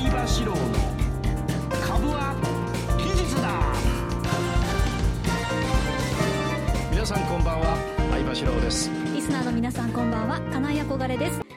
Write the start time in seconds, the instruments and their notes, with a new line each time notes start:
Already playing: upright piano D#3 A#3 D4 G4 A#4 D#5 F5 G5
0.04 picked electric bass C2, upright piano D#3 A#3 D4 G4 D#5, kick, closed hi-hat, shaker
0.18 closed hi-hat, shaker
0.28 picked electric bass C2, upright piano F4 D5, kick, closed hi-hat, shaker
0.41 shaker
0.52 picked electric bass C2, upright piano G4 D#5, snare, closed hi-hat, shaker
0.65 shaker
0.78 picked electric bass C2, kick, closed hi-hat
0.90 shaker
1.01 picked electric bass C2, kick, closed hi-hat, shaker
1.14 shaker
1.25 picked electric bass C2, upright piano D#3 A#3 D4, kick, closed hi-hat, shaker
1.37 shaker
1.48 picked electric bass C2, snare, closed hi-hat, shaker
1.61 shaker
1.71 picked electric bass G#1, upright piano F4 C5, open hi-hat, shaker
1.85 shaker
1.95 picked electric bass A#1, upright piano F3 A#3 C4, kick, closed hi-hat, shaker
2.07 closed hi-hat, shaker
2.20 picked electric bass A#1, closed hi-hat
2.31 shaker
2.42 picked electric bass A#1, upright piano F4 A#4, snare, closed hi-hat, shaker
2.54 shaker
2.67 picked electric bass A#1, closed hi-hat
2.79 shaker
2.88 picked electric bass A#1, upright piano F4 D5, kick, closed hi-hat, shaker
3.02 shaker
3.13 picked electric bass A#1, kick, closed hi-hat, shaker
3.24 shaker
3.36 picked electric bass A#1, upright piano F4 C5, snare, closed hi-hat, shaker
3.49 shaker
3.60 picked electric bass G#1, upright piano D4 A#4, kick, closed hi-hat
3.72 shaker
3.84 picked electric bass A#1, upright piano F3 A#3 C4, kick, closed hi-hat, shaker
3.95 shaker
4.09 picked electric bass A#1, closed hi-hat
4.19 shaker
4.32 picked electric bass A#1, snare, closed hi-hat, shaker
4.43 shaker
4.56 picked electric bass A#1, kick, closed hi-hat
4.67 shaker
4.79 picked electric bass A#1, kick, closed hi-hat, shaker
4.91 shaker
5.03 picked electric bass A#1, kick, closed hi-hat, shaker
5.14 shaker
5.26 picked electric bass A#1, snare, closed hi-hat, shaker
5.38 closed hi-hat, shaker
5.49 picked electric bass A#1, upright piano D#4 C5, closed hi-hat
5.63 shaker
5.73 picked electric bass C2, upright piano D#3 A#3 D4, kick, closed hi-hat, shaker
5.86 shaker
5.97 picked electric bass C2, closed hi-hat
6.09 shaker
6.19 picked electric bass C2, upright piano G4 D#5, snare, closed hi-hat, shaker
6.34 shaker
6.44 picked electric bass C2, closed hi-hat
6.58 shaker
6.67 picked electric bass C2, upright piano A#4 F5, kick, closed hi-hat, shaker
6.81 shaker
6.92 picked electric bass C2, kick, closed hi-hat, shaker
7.04 shaker
7.14 picked electric bass C2, upright piano A#4 G5, snare, closed hi-hat, shaker
7.27 closed hi-hat, shaker
7.40 picked electric bass A#1, kick, closed hi-hat
7.51 shaker
7.62 picked electric bass C2, upright piano G4 D#5, kick, snare, crash
7.97 picked electric bass C2, upright piano D#3 A#3 A#4, kick, snare
8.09 picked electric bass C2, upright piano D#4 C5, kick, snare
8.46 picked electric bass C2, upright piano D#4 C5, kick, snare
8.56 picked electric bass C2, upright piano D#4 C5, kick, snare, crash
8.81 snare
8.93 snare
9.04 snare
9.29 snare
9.41 snare
9.52 picked electric bass A#1
9.75 picked electric bass A#1, upright piano A#3 D#4 F4
9.98 picked electric bass A#1, upright piano A#4 D#5
10.22 picked electric bass A#1, upright piano D#4 C5
10.46 picked electric bass A#1, upright piano D#4 A#4
10.70 picked electric bass A#1
10.94 picked electric bass A#1
11.16 picked electric bass A#1, upright piano D4 A#4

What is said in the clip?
相場志郎の株は技術だ。皆さんこんばんは相場志郎です。リスナーの皆さんこんばんは金井憧れです。